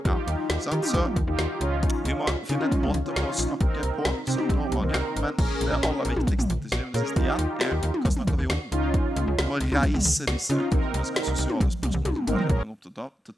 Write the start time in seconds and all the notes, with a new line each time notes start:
0.05 D#2 D#4 F4 G4, kick, closed hi-hat
0.27 D#2, closed hi-hat
0.50 D#2, snare, closed hi-hat
0.72 D#3 D#4 F4 G4, closed hi-hat
0.83 mid tom
0.94 D#2, kick, closed hi-hat
1.05 mid tom
1.16 D#2, kick, closed hi-hat
1.27 D#2 D#4 F4 G4
1.39 D#2, snare, closed hi-hat
1.61 C#2 C#4 D#4 F4, closed hi-hat
1.83 kick, closed hi-hat
2.05 C#2, closed hi-hat
2.27 C#2, snare, closed hi-hat
2.49 C#3 C#4 D#4 F4, closed hi-hat
2.61 mid tom
2.72 kick, closed hi-hat
2.83 C#2, mid tom
2.94 C#2, closed hi-hat
3.05 C#4 D#4 F4
3.16 C#2, snare, closed hi-hat
3.38 A#1, closed hi-hat
3.61 C2 C4 D#4 A#4, kick, closed hi-hat
3.83 C2, closed hi-hat
4.05 C2, snare, closed hi-hat
4.27 C3 C4 D#4 G4, closed hi-hat
4.39 mid tom
4.49 C2, kick, closed hi-hat
4.72 C2, closed hi-hat, mid tom
4.83 C2 C4 D#4 A#4
4.94 C2, snare, closed hi-hat
5.16 G#1, closed hi-hat
5.38 A#1 C#4 G#4 A#4, kick, closed hi-hat, crash
5.61 A#1, closed hi-hat
5.72 A#1
5.83 A#1, snare, closed hi-hat
6.05 A#1, closed hi-hat
6.16 A#1, mid tom
6.27 kick, closed hi-hat
6.39 A#1, mid tom
6.50 A#1, closed hi-hat
6.72 A#1, snare, closed hi-hat
6.94 A#2 C#4 G#4 A#4, closed hi-hat
7.16 D#2 D#4 F4 G4, kick, closed hi-hat
7.39 D#2, closed hi-hat
7.61 snare, closed hi-hat
7.72 D#2
7.83 D#2, closed hi-hat
7.94 mid tom
8.05 D#2, kick, closed hi-hat
8.16 mid tom
8.27 D#2, kick, closed hi-hat
8.39 D#2
8.50 D#2, snare, closed hi-hat
8.72 C#2 C#4 D#4 F4, closed hi-hat
8.94 kick, closed hi-hat
9.16 C#2, closed hi-hat
9.27 C#2
9.38 C#2, snare, closed hi-hat
9.61 C#2, closed hi-hat
9.72 C#2, mid tom
9.83 kick, closed hi-hat
9.94 C#2, mid tom
10.05 C#2, closed hi-hat
10.27 C#2, snare, closed hi-hat
10.50 C#3 C#4 D#4 F4, closed hi-hat
10.72 C2 C4 D#4 A#4, kick, closed hi-hat
10.94 C2, closed hi-hat
11.16 snare, closed hi-hat
11.27 C2
11.38 C2, closed hi-hat
11.50 mid tom
11.61 C2, kick, closed hi-hat
11.83 C2, closed hi-hat, mid tom
11.94 C2
12.05 C2, closed hi-hat, high tom
12.16 mid tom
12.27 G#1 C4 D#4 A#4, closed hi-hat, mid tom
12.38 floor tom
12.49 A#1 C#4 G#4 A#4, kick, closed hi-hat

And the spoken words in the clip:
Ja. Så vi må finne en måte å snakke på som når mange. Men det aller viktigste til syvende og sist igjen er hva snakker vi om. Vi må reise disse økonomiske og sosiale spørsmålene som veldig mange er opptatt av, til